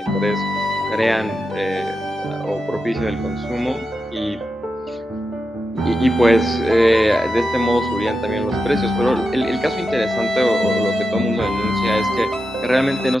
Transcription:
0.06 2.90 G1 medium
0.06 2.91 G2 medium
0.06 1.04 B5 loud
0.31 0.70 D3 soft
0.56 0.94 D4 soft
0.81 1.18 G4 soft
1.03 1.42 B4 soft
1.03 1.52 A5 medium
1.29 1.66 D5 medium
1.51 1.89 B4 medium
1.51 2.46 G5 medium
1.76 2.14 G4 medium
2.01 2.38 D4 soft
2.24 2.62 D3 soft
2.47 2.85 D4 medium
2.47 2.95 E5 medium
2.71 2.94 D3 soft
2.94 5.75 D2 medium
2.94 4.39 F#5 medium
3.19 3.57 A2 medium
3.43 3.81 D4 medium
3.67 4.06 A4 soft
3.92 4.30 C5 medium
4.16 4.54 D5 medium
4.41 4.78 C5 medium
4.63 5.00 A4 medium
4.87 5.23 D4 medium
5.10 5.46 A2 soft
5.32 5.69 D4 medium
5.54 5.78 A2 soft
5.77 8.48 E1 medium
5.77 8.48 E2 medium
5.77 6.73 G5 medium
6.00 6.38 B2 medium
6.23 6.60 B3 medium
6.46 6.84 G4 soft
6.69 7.06 E5 medium
6.69 7.17 C6 medium
6.92 7.28 B4 medium
7.14 7.51 E5 medium
7.14 8.09 B5 loud
7.37 7.74 G4 medium
7.59 7.96 B3 medium
7.81 8.19 B2 soft
8.05 8.43 B3 medium
8.05 8.51 A5 medium
8.28 8.52 B2 soft
8.51 11.36 C2 medium
8.51 9.10 G5 loud
8.74 9.10 G2 medium
8.96 9.32 A3 medium
9.08 9.18 A5 medium
9.16 9.55 G4 medium
9.16 9.27 G5 medium
9.26 9.36 F#5 medium
9.34 9.43 G5 medium
9.41 9.78 E5 medium
9.41 9.90 F#5 loud
9.64 10.02 A4 medium
9.88 10.27 E5 medium
9.88 11.40 E5 loud
10.11 10.52 G4 medium
10.36 10.78 A3 medium
10.63 11.05 G2 soft
10.89 11.30 A3 medium
11.15 11.40 G2 medium
11.39 13.14 C2 medium
11.39 12.34 C6 loud
11.64 12.01 G2 medium
11.86 12.23 C4 medium
12.10 12.46 G4 medium
12.32 12.68 E5 medium
12.32 13.14 E6 loud
12.54 12.91 C5 medium
12.77 13.14 E5 medium
13.00 13.14 G4 medium

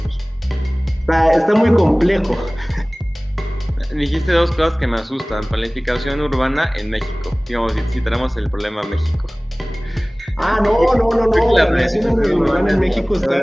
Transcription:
0.05 0.40 F1 loud
0.05 kick loud
0.19 closed hi-hat soft
0.42 1.18 C2 medium
0.42 closed hi-hat medium
0.51 cross-stick loud
0.65 closed hi-hat soft
0.65 claves soft
0.87 kick loud
0.87 closed hi-hat medium
0.87 claves soft
1.19 kick loud
1.33 closed hi-hat medium
1.56 cross-stick loud
1.56 closed hi-hat soft
1.64 1.86 F2 medium
1.64 claves soft
1.78 closed hi-hat medium
1.87 2.90 F1 medium
1.87 kick loud
2.01 closed hi-hat soft
2.24 closed hi-hat medium
2.33 cross-stick loud
2.47 closed hi-hat soft
2.47 claves soft
2.69 kick loud
2.69 closed hi-hat medium
2.69 claves soft
2.93 claves medium
3.01 3.68 G1 medium
3.01 kick medium
3.15 closed hi-hat medium
3.38 cross-stick loud
3.38 closed hi-hat soft
3.38 claves medium
3.60 closed hi-hat medium
3.69 4.04 F1 loud
3.69 kick loud
3.83 closed hi-hat soft
4.06 4.82 C2 medium
4.06 closed hi-hat soft
4.14 cross-stick loud
4.29 closed hi-hat soft
4.29 claves soft
4.51 kick loud
4.51 closed hi-hat soft
4.51 claves soft
4.83 kick loud
4.97 closed hi-hat soft
5.20 cross-stick loud
5.20 closed hi-hat soft
5.28 5.50 D#1 loud
5.28 claves soft
5.42 closed hi-hat medium
5.51 6.54 D#1 loud
5.51 kick loud
5.65 closed hi-hat soft
5.87 closed hi-hat soft
5.96 cross-stick loud
6.10 closed hi-hat soft
6.10 claves soft
6.33 kick loud
6.33 closed hi-hat soft
6.33 claves soft
6.55 claves medium
6.64 7.31 F1 loud
6.64 kick medium
6.78 closed hi-hat soft
7.01 cross-stick loud
7.01 closed hi-hat soft
7.01 claves medium
7.24 closed hi-hat medium
7.32 7.68 D#1 loud
7.32 kick loud
7.46 closed hi-hat soft
7.69 8.45 A#1 medium
7.69 closed hi-hat soft
7.78 cross-stick loud
7.92 closed hi-hat soft
7.92 claves soft
8.14 kick loud
8.14 closed hi-hat soft
8.14 claves soft
8.46 kick medium
8.60 closed hi-hat soft
8.83 cross-stick medium
8.83 closed hi-hat soft
8.92 9.13 D#2 medium
8.92 claves soft
9.06 closed hi-hat medium
9.14 10.18 D#1 loud
9.14 kick loud
9.29 closed hi-hat soft
9.51 closed hi-hat medium
9.60 cross-stick loud
9.74 closed hi-hat soft
9.74 claves soft
9.96 kick loud
9.96 closed hi-hat soft
9.96 claves soft
10.19 claves medium
10.28 10.95 F1 loud
10.28 kick medium
10.42 closed hi-hat medium
10.65 cross-stick loud
10.65 closed hi-hat soft
10.65 claves medium
10.88 closed hi-hat medium
10.96 11.31 D#1 loud
10.96 kick loud
11.11 closed hi-hat soft
11.33 11.89 A#1 medium
11.33 closed hi-hat medium
11.42 cross-stick loud
11.56 closed hi-hat soft
11.56 claves soft
11.78 kick loud
11.78 closed hi-hat medium
11.78 claves soft
11.87 12.57 D#1 loud
12.02 closed hi-hat soft
12.10 kick medium
12.24 closed hi-hat medium
12.46 kick medium
12.46 cross-stick loud
12.46 closed hi-hat soft
12.55 12.77 G1 medium
12.55 claves soft
12.69 closed hi-hat medium
12.78 13.26 F1 loud
12.78 kick loud
12.92 closed hi-hat soft
13.15 closed hi-hat medium

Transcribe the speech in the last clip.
pues está, está muy complejo. Dijiste dos cosas que me asustan. Planificación urbana en México. Digamos, si, tenemos el problema México. Ah, no, no, no, no. La planificación urbana en México está,